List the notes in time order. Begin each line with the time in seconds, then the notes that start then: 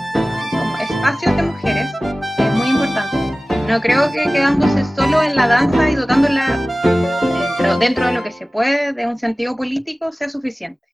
Already playing: A5
0.15 A1 A2 C3 E3 A3 C4 E4
0.33 C6
0.40 D6
0.52 E1 E2 C3 E3 A3 C4 E4 C6
0.78 D6
0.89 A1 A2 C3 E3 A3 C4 E4 C6
1.18 A#5
1.26 G1 G2 D3 G3 B3 D4 G4 B5
1.63 D2 D3 G3 B3 D4 G4 G5
1.94 E5
2.01 G1 G2 D3 G3 B3 D4 G4 F5
2.22 G5
2.38 C2 C3 D3 G3 C4 D4 E4
2.56 D6
2.74 G1 G2 D3 G3 C4 D4 E4
3.12 C2 C3 D3 G3 C4 D4 E4 C6
3.27 C6
3.32 A#5
3.50 D2 D3 F3 A3 D4 F4 A5
3.87 A1 A2 D3 F3 A3 D4 F4 A5
4.17 F5
4.25 D2 D3 F3 A3 D4 F4 G5
4.45 E1 A5
4.49 F1 E2
4.53 F2
4.57 F#1 F#2
4.62 G1 G2 D3 G3 B3 D4 G4
4.99 D2 D3 G3 B3 D4 G4 B5
5.27 G5
5.36 G1 G2 D3 G3 B3 D4 G4 A5
5.57 A1 B5
5.63 A#1
5.68 B1
5.73 C2 C3 E3 A#3 C4 E4 G4 A#4
6.10 G1 G2 E3 A#3 C4 E4 G4 A#4 A5
6.40 G5
6.47 C2 C3 E3 A#3 C4 E4 G4 A#4
6.69 F5
6.84 F2 F3 A3 C4 F4 A4
7.03 C#5 A5
7.12 A#5
7.21 C2 C3 F3 A3 C4 F4 A4 C5 C6
7.31 E5
7.40 D5 D6
7.59 F2 F3 A3 C4 F4 A4 C5 C6
7.96 F2 C4 F4 A4 C5 A5 C6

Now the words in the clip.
como espacios de mujeres, es muy importante. No creo que quedándose solo en la danza y dotándola dentro, dentro de lo que se puede, de un sentido político, sea suficiente.